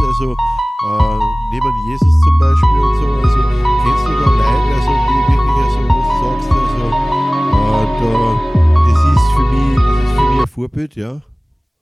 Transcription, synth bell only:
Already playing: C#6
0.39 A#5
0.58 B5
0.79 C#6
0.99 B5
1.20 A#5
1.61 B5
2.23 C#6
2.42 D#6
2.63 B5
2.83 C#6
3.24 D#6
3.65 B5
3.86 C#6
4.06 D#6
4.27 C#6
4.47 B5
4.87 A#5
5.08 B5
5.39 C#6
5.49 B5
5.90 A#5
6.10 B5
6.51 C#6
6.92 A#5
7.12 B5
7.32 C#6
7.53 B5
7.73 A#5
8.15 B5
8.76 C#6
8.96 D#6
9.17 B5
9.36 C#6
9.77 D#6
10.18 B5
10.39 C#6

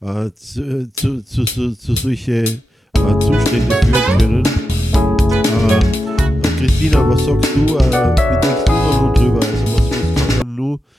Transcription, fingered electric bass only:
2.96 F#1
3.33 A1
3.58 B1
3.82 C#2
4.07 F#2
4.32 F#1
4.69 E1
4.95 F#1
5.19 F#1
5.56 F#1
5.69 F#2
6.19 C#2
6.43 E2
6.68 F#1
6.93 E1
7.31 G#1
7.55 A1
7.80 B1
7.92 muted fingered electric bass stroke
8.05 E2
8.30 E1
8.67 A1
8.91 A1
9.16 A1
9.54 A1
9.66 A2
10.03 E2
10.15 C#2
10.28 A1

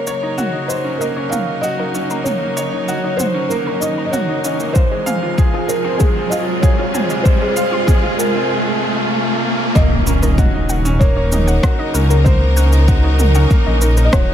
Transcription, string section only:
Already playing: C#3 F#4 A#4
0.01 F#3
0.23 D#4
4.76 C3
5.52 G#3
5.66 G#4
6.09 F4
9.76 C#3
10.18 F#3
11.04 A#4
11.13 D#4

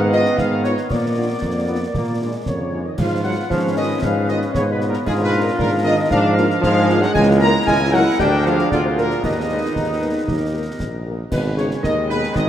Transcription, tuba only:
Already playing: G#2
0.38 G#2
0.90 A#2
1.42 F2
1.94 A#2
2.46 F2
2.98 G#2
3.51 G#2
4.02 G#2
4.54 G#2
5.06 G#2
5.59 G#2
6.10 G#2
6.63 G#2
7.15 C#2
7.67 C#2
8.19 D2
8.71 D2
9.23 D#2
9.75 D#2
10.27 D#2
10.79 A#1
11.31 G#1
11.83 D#2
12.35 G#1

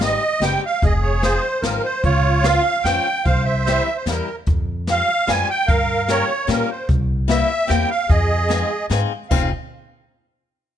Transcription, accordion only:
0.03 D#5
0.43 G5
0.66 F5
0.84 G#4 D#5
1.03 C#5
1.22 C5
1.62 A#4
1.84 C5
2.04 F4 C#5
2.44 F5
2.84 G5
3.24 C5 F5
3.45 E5
3.65 E5
3.96 C5
4.08 A#4
4.91 F5
5.29 G#5
5.50 G5
5.68 A#4 F5
6.10 C#5
6.49 A#4
6.70 C5
7.30 E5
7.68 G5
7.90 F5
8.10 G#4 D#5
9.29 F5

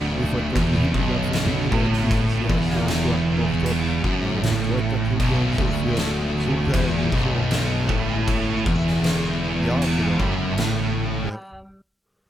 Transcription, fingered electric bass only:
Already playing: D1
0.56 E1
0.94 B0
1.72 A1
2.49 E1
4.04 F#1
4.43 A1
5.20 B0
5.58 D1
6.73 E1
7.12 B0
7.89 A1
8.66 E1
10.19 F#1
10.58 A1

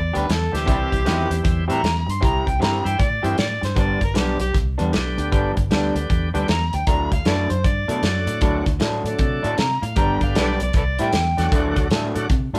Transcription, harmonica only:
Already playing: D5
0.17 B4
0.31 A4
0.55 G4
0.69 D4 E4 G4
1.71 A#5
2.11 C6
2.24 A#5
2.48 G5
2.62 A#5
2.87 G5
3.01 D5
3.24 G5
3.38 D5
3.65 C5
3.80 D5
4.04 A#4
4.17 G4
4.41 G4
6.50 A#5
6.75 G5
6.87 A#5
7.13 F5
7.27 A4 B4 D5
7.51 C5
7.66 D5
7.91 D5
9.60 A#5
9.84 F5
9.97 A#5
10.23 F5
10.38 A4 B4 D5
10.63 D5
10.76 A4 B4 D5
11.01 D5 E5 G5

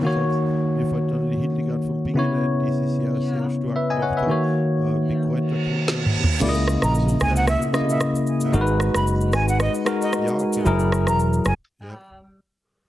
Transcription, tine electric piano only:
0.01 D#3 A#3 F#4
0.07 C#5
2.14 C#3 B3 E4
2.19 C#5
3.76 B4 E5
3.90 D#5 G#5
4.02 C#5 F#5
4.17 B4 E5
4.26 D#3 A#3 F#4
4.31 C#5
6.40 C#3 A#3 E4 D5
6.49 D#5
7.73 C#3 A#3 E4 D#5
8.52 G#3 D#4 F#4 A#4
8.61 B4
9.85 G#3 D#4 F#4 A#4
10.65 F#3 E4 G#4 A#4

